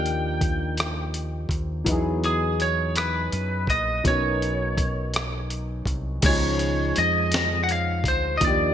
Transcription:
Already playing: D#2 F3 A#3 D4 D#4 G4 G5
0.06 closed hi-hat
0.41 kick, closed hi-hat
0.77 cross-stick, closed hi-hat
1.14 closed hi-hat
1.49 D#2, kick, closed hi-hat
1.84 E2 F#3 B3 D#4, kick, closed hi-hat
1.89 E4 G#4
2.24 G#4, closed hi-hat
2.60 C#5, closed hi-hat
2.96 B4, cross-stick, closed hi-hat
3.32 F#2, closed hi-hat
3.67 A#1 D#5, kick, closed hi-hat
4.04 B1 F#3 B3 C#4, kick, closed hi-hat
4.08 D#4 A#4 C#5
4.42 closed hi-hat
4.78 kick, closed hi-hat
5.14 cross-stick, closed hi-hat
5.50 closed hi-hat
5.86 C2, kick, closed hi-hat
6.21 C#2 D#3 G#3 C#4, kick, closed hi-hat, crash
6.26 F3 D#4 G#4 C#5
6.59 closed hi-hat
6.96 F2 D#5, closed hi-hat
7.32 snare, closed hi-hat
7.64 F#5
7.69 F5, closed hi-hat
8.04 D2, kick, closed hi-hat
8.08 C5
8.37 F3 D#5, kick, closed hi-hat
8.42 D#2 A#3 D4 D#4 D5
8.46 G4

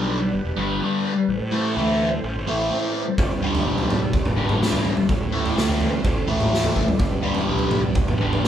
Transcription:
Already playing: B1 G2 D3 G3 B3 D4 G4 B4
0.33 G1
0.44 E1
0.57 G1 G2 D3 G3
0.81 G2 D3 G3
1.26 A1 C4 E4 A4 C5
1.40 A2
1.52 A2 E3 A3
1.76 D2 A2 E3 A3
2.23 A1
2.36 G1
2.47 A1 A2 E3 A3
2.70 A2 E3 A3
3.18 G1 B3 D4 G4 B4, kick, floor tom
3.31 G2
3.42 G2 D3 G3
3.55 floor tom
3.65 B1 G2 D3 G3
3.78 floor tom
3.90 floor tom, mid tom
4.13 G1, kick, floor tom
4.25 E1, mid tom
4.36 G1 G2 D3 G3
4.49 mid tom
4.61 G2 D3 G3, snare
4.72 floor tom, mid tom
4.85 floor tom
4.97 floor tom
5.09 A1 C4 E4 A4 C5, kick, floor tom
5.21 A2
5.32 A2 E3 A3
5.46 floor tom
5.56 D2 A2 E3 A3, snare
5.69 floor tom
5.81 floor tom
6.04 A1, kick, floor tom
6.17 G1
6.27 A1 A2 E3 A3
6.40 mid tom
6.51 A2 E3 A3, snare
6.64 floor tom, mid tom
6.76 kick, floor tom
6.88 floor tom
6.99 G1 B3 D4 G4 B4, kick, floor tom
7.12 G2
7.23 G2 D3 G3
7.34 floor tom
7.48 B1 G2 D3 G3
7.59 floor tom
7.71 floor tom, mid tom
7.95 G1, kick, floor tom
8.07 E1, mid tom
8.20 G1 G2 D3 G3
8.33 mid tom
8.44 G2 D3

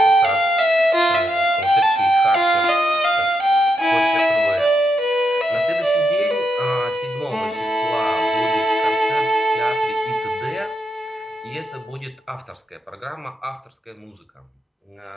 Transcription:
Already playing: G5
0.24 F5
0.59 E5
0.95 F4
1.15 E5
1.29 F5
1.65 G5
1.83 A5
1.98 G5
2.34 F4 F5
2.69 D#5
3.05 F5
3.42 G5
3.80 E4 G#5
4.19 E5
4.60 D5
5.01 B4
5.41 E5
5.84 D5
6.31 B4
7.31 A3
7.56 E4 A4

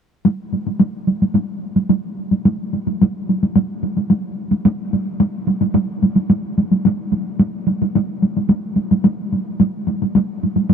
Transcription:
0.25 taiko high
0.53 taiko high
0.67 taiko high
0.80 taiko high
1.08 taiko high
1.22 taiko high
1.35 taiko high
1.76 taiko high
1.89 taiko high
2.31 taiko high
2.45 taiko high
2.73 taiko high
2.87 taiko high
3.02 taiko high
3.29 taiko high
3.43 taiko high
3.56 taiko high
3.83 taiko high
3.97 taiko high
4.10 taiko high
4.52 taiko high
4.66 taiko high
4.93 taiko high
5.20 taiko high
5.48 taiko high
5.61 taiko high
5.75 taiko high
6.03 taiko high
6.16 taiko high
6.30 taiko high
6.58 taiko high
6.71 taiko high
6.85 taiko high
7.12 taiko high
7.39 taiko high
7.67 taiko high
7.82 taiko high
7.95 taiko high
8.22 taiko high
8.37 taiko high
8.49 taiko high
8.76 taiko high
8.91 taiko high
9.04 taiko high
9.32 taiko high
9.60 taiko high
9.87 taiko high
10.02 taiko high
10.15 taiko high
10.44 taiko high
10.56 taiko high
10.70 taiko high

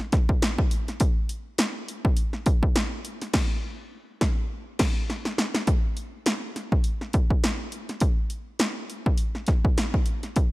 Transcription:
0.12 kick, snare, closed hi-hat
0.29 kick
0.42 snare, closed hi-hat
0.58 kick
0.71 closed hi-hat
0.88 snare, closed hi-hat
1.00 kick, closed hi-hat
1.29 closed hi-hat
1.58 snare, closed hi-hat
1.88 closed hi-hat
2.05 kick
2.17 closed hi-hat
2.33 snare
2.46 kick, closed hi-hat
2.63 kick
2.76 snare, closed hi-hat
3.05 closed hi-hat
3.21 snare, closed hi-hat
3.33 kick, snare, crash
4.21 kick, snare
4.79 kick, snare, crash
5.10 snare
5.25 snare
5.38 snare
5.55 snare
5.67 kick, closed hi-hat
5.97 closed hi-hat
6.26 snare, closed hi-hat
6.56 snare, closed hi-hat
6.72 kick
6.84 closed hi-hat
7.01 snare
7.13 kick, closed hi-hat
7.30 kick
7.44 snare, closed hi-hat
7.72 closed hi-hat
7.89 snare, closed hi-hat
8.00 kick, closed hi-hat
8.30 closed hi-hat
8.59 snare, closed hi-hat
8.90 closed hi-hat
9.06 kick
9.18 closed hi-hat
9.35 snare
9.47 kick, snare, closed hi-hat
9.65 kick
9.78 snare, closed hi-hat
9.94 kick
10.06 closed hi-hat
10.23 snare, closed hi-hat
10.36 kick, closed hi-hat

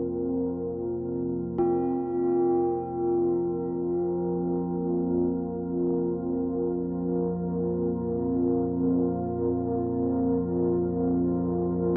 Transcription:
Already playing: A#1 F2 C4 F4 A#4
1.58 A#1 F2 F4

